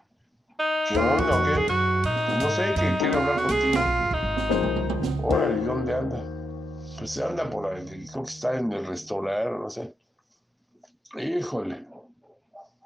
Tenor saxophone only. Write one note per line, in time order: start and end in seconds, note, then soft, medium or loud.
0.59 0.98 D#4 medium
0.96 1.21 F4 medium
1.19 1.58 F#4 medium
1.57 1.69 G#4 medium
1.69 2.02 F#4 medium
2.05 2.73 D#4 medium
2.78 3.15 D#4 medium
3.14 3.40 F4 medium
3.38 3.53 F#4 medium
3.51 3.77 G#4 medium
3.76 4.15 F4 medium
4.14 5.05 D#4 medium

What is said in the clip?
¿Qué onda o qué? Pues no sé, que quiere hablar contigo. Órale, ¿dónde anda? Pues se anda por ahí, creo que está en el restaurante, no sé. Híjole.